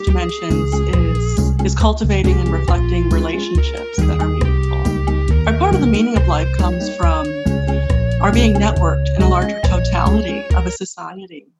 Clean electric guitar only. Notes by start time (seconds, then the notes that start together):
0.50 G#3 C#4 F4 G#4
0.72 G#3 C#4 F4 G#4
1.37 G#3 C#4 F4 G#4
1.59 G#3 C#4 F4 G#4
2.24 G#3 C#4 F4 G#4
2.46 G#3 C#4 F4 G#4
3.11 G#3 C#4 F4 G#4
3.33 G#3 C#4 F4 G#4
3.98 G3 A#3 D#4 G4
4.20 G3 A#3 D#4 G4
4.85 G3 A#3 D#4 G4
5.07 G3 A#3 D#4 G4
5.71 G3 A#3 D#4 G4
5.94 G3 A#3 D#4 G4
6.59 G3 A#3 D#4 G4
6.80 G3 A#3 D#4 G4
7.45 G#3 C#4 F4 G#4
7.67 G#3 C#4 F4 G#4
8.32 G#3 C#4 F4 G#4
8.54 G#3 C#4 F4 G#4
9.19 G#3 C#4 F4 G#4
9.41 G#3 C#4 F4 G#4
10.06 G#3 C#4 F4 G#4
10.28 G#3 C#4 F4 G#4